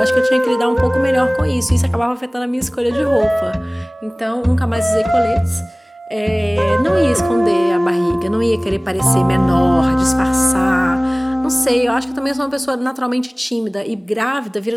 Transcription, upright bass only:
0.00 0.14 F2 medium
0.77 1.29 F2 medium
1.39 1.65 F2 medium
1.69 1.95 F2 medium
2.61 3.13 F2 medium
3.23 3.48 F2 medium
3.53 3.79 F2 medium
4.44 4.95 F2 medium
5.05 5.31 F2 medium
5.36 5.61 F2 medium
6.27 6.78 F2 medium
6.88 7.13 F2 medium
7.18 7.43 F2 medium
8.10 8.61 F2 medium
8.70 8.95 F2 medium
9.00 12.67 C2 medium

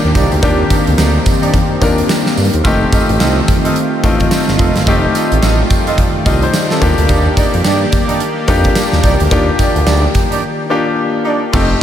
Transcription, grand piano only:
0.00 0.31 A#3 medium
0.00 0.32 D4 medium
0.00 0.32 F4 medium
0.00 0.32 G4 medium
0.43 1.37 A#3 medium
0.43 1.37 D4 medium
0.43 1.37 F4 medium
0.43 1.38 G4 medium
1.81 2.54 A#3 medium
1.81 2.54 D4 medium
1.81 2.54 F4 medium
1.81 2.54 A#4 medium
2.65 3.59 A3 medium
2.65 3.59 C4 medium
2.65 3.60 D#4 medium
2.65 3.60 G4 loud
4.03 4.76 A3 medium
4.03 4.76 C4 medium
4.03 4.76 D#4 medium
4.03 4.76 F4 medium
4.87 5.81 A3 medium
4.87 5.82 C4 medium
4.87 5.82 D#4 medium
4.87 5.82 G4 medium
6.26 6.42 G4 medium
6.26 6.42 D#5 medium
6.43 6.70 D#4 medium
6.43 6.69 C5 medium
6.71 6.97 C4 medium
6.71 6.97 A4 medium
6.81 7.76 A#3 loud
6.81 7.76 D4 medium
6.81 7.76 F4 medium
6.81 7.76 G4 loud
8.48 9.20 A#3 medium
8.48 9.21 D4 medium
8.48 9.21 F4 medium
8.48 9.21 G4 loud
9.31 10.26 A#3 medium
9.31 10.26 D4 medium
9.31 10.26 F4 medium
9.31 10.26 G4 medium
10.70 11.42 A#3 medium
10.70 11.43 D4 medium
10.70 11.43 F4 medium
10.70 11.43 G4 medium
11.53 11.82 A3 medium
11.53 11.82 C4 medium
11.53 11.82 D#4 medium
11.53 11.82 G4 medium

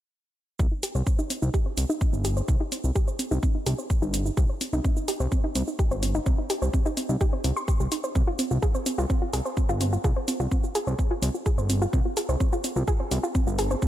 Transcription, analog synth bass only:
0.59 0.67 C2 medium
0.95 1.02 C2 medium
1.42 1.50 C2 medium
1.78 1.85 C2 medium
2.13 2.42 G1 medium
2.48 2.56 C2 medium
2.84 2.91 C2 medium
3.31 3.39 C2 medium
3.66 3.74 C2 medium
4.02 4.31 G1 medium
4.37 4.45 C2 medium
4.73 4.80 C2 medium
5.20 5.28 C2 medium
5.55 5.63 C2 medium
5.91 6.20 G1 medium
6.26 6.34 C2 medium
6.62 6.69 C2 medium
7.09 7.17 C2 medium
7.44 7.52 C2 medium
7.80 7.87 C2 medium
8.15 8.23 C2 medium
8.51 8.58 C2 medium
8.98 9.06 C2 medium
9.33 9.41 C2 medium
9.69 9.98 G1 medium
10.04 10.12 C2 medium
10.40 10.47 C2 medium
10.87 10.95 C2 medium
11.22 11.30 C2 medium
11.58 11.86 G1 medium
11.93 12.01 C2 loud
12.29 12.36 C2 medium
12.76 12.83 C2 medium
13.11 13.19 C2 medium
13.47 13.75 G1 medium
13.82 13.87 C2 loud

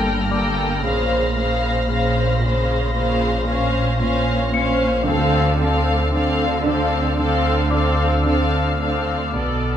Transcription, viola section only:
0.00 0.29 A#3 soft
0.30 0.82 A#3 soft
0.83 1.35 C#3 soft
1.36 1.88 C#3 soft
1.89 2.41 C#3 soft
2.43 2.94 C#3 soft
2.96 3.47 C#3 medium
3.49 4.00 C#4 soft
4.01 4.53 C#4 soft
4.54 5.06 C#4 soft
5.06 5.58 C4 medium
5.59 6.10 C4 soft
6.12 6.63 C4 soft
6.65 7.16 C4 medium
7.17 7.70 C4 medium
7.71 8.23 C4 medium
8.24 8.78 C4 soft
8.79 9.33 C4 soft
9.34 9.77 B3 soft

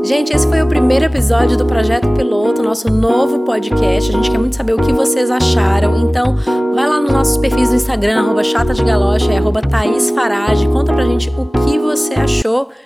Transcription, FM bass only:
0.33 1.17 C#2 medium
1.18 1.94 C#2 medium
2.02 2.19 G#1 loud
2.87 3.04 G#1 loud
3.72 4.69 G#1 medium
4.78 4.93 F#1 medium
5.40 6.17 D#2 loud
6.25 6.41 G#1 loud
7.09 8.07 G#1 medium
8.58 8.73 D#1 medium
8.78 9.55 C#2 medium
9.63 9.80 C#2 loud
10.47 11.45 C#2 medium
11.54 11.69 B1 medium
12.16 12.42 G#1 loud

